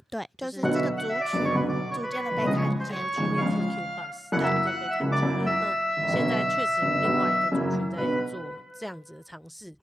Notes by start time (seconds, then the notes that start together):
0.63 B1 B2 D3 F#3 B3 F#4 F#5
0.74 E5
0.97 F#5
1.09 E5
1.21 D5
1.33 F#1 F#2 D3 F#3 B3 F#4
1.45 C#5
1.55 B1 B2 D3 F#3 B3 F#4 B4
1.69 D5
1.91 C#5
2.03 B4
2.12 B4 C#5
2.31 A#1
2.37 B1
2.43 C2 C#3 D#5
2.47 C#2 F3 G#3 F4
2.58 C#5
2.80 C5
2.92 C#5
3.17 G#1 G#2 C#3 F3 G#3 F4
3.38 C#2 C#3 F3 G#3 F4 F5
4.32 F#2 C#3 F#3 A#3 E4 F#5
4.43 E5
4.66 F#5
4.90 E5
5.00 C#2 C#3 F#3 A#3 E4
5.12 D5
5.22 F#2 C#3 F#3 A#3 E4
5.46 E5
5.97 G#1
6.03 A1
6.08 A#1
6.13 B1 B2 D3 F#3 B3 F#4
6.82 F#1 F#2 D3 F#3 B3 F#4
7.04 B1 B2 D3 F#3 B3 F#4
7.52 F#2 C#3 F#3 A#3 E4
7.97 B1 B3 D4 F#4 B4